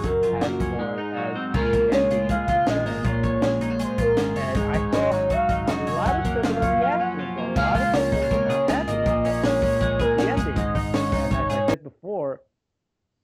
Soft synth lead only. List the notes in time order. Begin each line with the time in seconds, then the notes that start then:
0.04 A#4
0.42 F#4
0.80 G#4
1.55 A#4
1.93 C#5
2.30 F5
2.68 D#5
3.06 C#5
3.44 C#5
3.81 C5
4.01 A#4
4.56 G#4
4.94 C#5
5.32 F5
5.70 D#5
6.07 F#5
6.45 F5
6.82 F5
7.00 F#5
7.56 F5
7.93 C#5
8.31 C#5
8.87 D#5
9.44 C#5
9.81 C#5
10.00 A#4
10.57 D#5
10.94 C#5
11.31 C#5